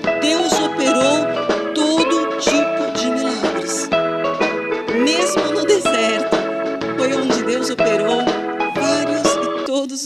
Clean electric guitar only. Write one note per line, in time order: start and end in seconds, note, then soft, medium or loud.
0.07 0.38 E5 medium
0.40 0.55 F#5 medium
0.56 0.84 G#5 loud
0.87 1.02 E5 medium
1.04 1.35 E5 medium
1.36 1.80 D5 medium
2.00 2.47 C#5 medium
2.47 3.40 E5 loud
3.93 4.24 E5 medium
4.24 4.41 C#5 medium
4.41 4.71 B4 medium
4.72 4.89 A4 medium
4.89 5.21 B4 medium
5.19 5.66 D5 loud
5.66 5.85 C#5 loud
5.86 6.78 E5 medium
7.80 8.09 E5 medium
8.11 8.60 F#5 loud
8.60 8.76 G#5 loud
8.77 9.25 E5 medium
9.25 9.62 D5 medium
9.62 9.66 C#5 medium